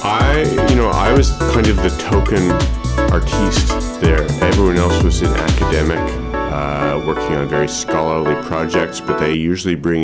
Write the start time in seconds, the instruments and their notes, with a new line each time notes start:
Already playing: ambient pad B3 C#4, violin section A4 F#5 E6
0.09 closed hi-hat, tambourine
0.20 fm bass F#1, synth stab E4 F#4 A4 C#5, kick, closed hi-hat, tambourine
0.26 ambient pad E4 A4
0.34 closed hi-hat, high woodblock
0.44 open hi-hat, tambourine, high conga
0.58 fm bass F#1, synth stab E4 F#4 A4 C#5, closed hi-hat, tambourine
0.68 kick, snare, closed hi-hat, tambourine
0.82 closed hi-hat
0.92 fm bass F#1, open hi-hat, tambourine
1.05 synth stab E4 F#4 A4 C#5, closed hi-hat, tambourine
1.16 kick, closed hi-hat, tambourine
1.30 closed hi-hat, tambourine, high conga
1.40 fm bass C#2, synth stab E4 F#4 A4 B4, open hi-hat, tambourine
1.54 closed hi-hat, tambourine, high woodblock
1.64 kick, snare, closed hi-hat, tambourine
1.78 synth stab E4 F#4 A4 C#5, closed hi-hat, tambourine
1.88 open hi-hat, tambourine
2.02 closed hi-hat, tambourine
2.12 fm bass B1, synth stab D4 E4 A4 C#5, violin section D5 E5 C#6, kick, closed hi-hat, tambourine
2.26 closed hi-hat, high woodblock
2.36 open hi-hat, tambourine, high conga
2.50 fm bass B1, synth stab D4 E4 A4 C#5, closed hi-hat, tambourine
2.60 kick, snare, closed hi-hat, tambourine
2.74 closed hi-hat
2.84 fm bass B1, open hi-hat, tambourine
2.89 ambient pad D5
2.97 synth stab D4 E4 A4 C#5, closed hi-hat, tambourine
3.08 kick, closed hi-hat, tambourine
3.21 closed hi-hat, tambourine, high conga
3.32 fm bass F#1, synth stab D4 E4 A4 B4, open hi-hat, tambourine
3.46 closed hi-hat, tambourine
3.56 kick, snare, closed hi-hat, tambourine
3.70 synth stab D4 E4 A4 C#5, closed hi-hat, tambourine, high woodblock
3.80 open hi-hat, tambourine
3.94 closed hi-hat, tambourine
4.04 fm bass E2, synth stab D4 E4 G4 B4, violin section G4 D6, kick, closed hi-hat, tambourine
4.18 closed hi-hat, tambourine, high woodblock
4.28 open hi-hat, tambourine, high conga
4.42 fm bass E2, synth stab D4 E4 G4 B4, closed hi-hat, tambourine
4.51 kick, snare, closed hi-hat, tambourine
4.66 closed hi-hat, tambourine
4.76 fm bass E2, open hi-hat, tambourine
4.90 synth stab D4 E4 G4 B4, closed hi-hat, tambourine
5.00 kick, closed hi-hat, tambourine
5.14 closed hi-hat, tambourine, high conga
5.24 synth stab D4 E4 G4 A4, kick, open hi-hat, tambourine
5.38 snare, closed hi-hat, tambourine, high woodblock
5.48 kick, snare, closed hi-hat, tambourine
5.61 fm bass E1, synth stab D4 E4 G4 B4, closed hi-hat, tambourine
5.72 fm bass D2, open hi-hat, tambourine
5.86 closed hi-hat, tambourine
5.96 ambient pad D3, synth stab D4 F#4 A4 C#5, violin section F#5 C#6 D6, impact, shaker
6.34 synth stab D4 F#4 A4 C#5
6.72 ambient pad C#4
6.82 synth stab D4 F#4 A4 C#5
7.16 synth stab D4 F#4 A4 B4
7.54 synth stab D4 F#4 A4 C#5
7.64 ambient pad F#3, violin section A4 E6
7.88 synth stab E4 F#4 A4 C#5
8.26 synth stab E4 F#4 A4 C#5
8.74 synth stab E4 F#4 A4 C#5
9.08 synth stab E4 F#4 A4 B4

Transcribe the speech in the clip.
I, you know, I was kind of the token artiste there. Everyone else was in academic, uh, working on very scholarly projects, but they usually bring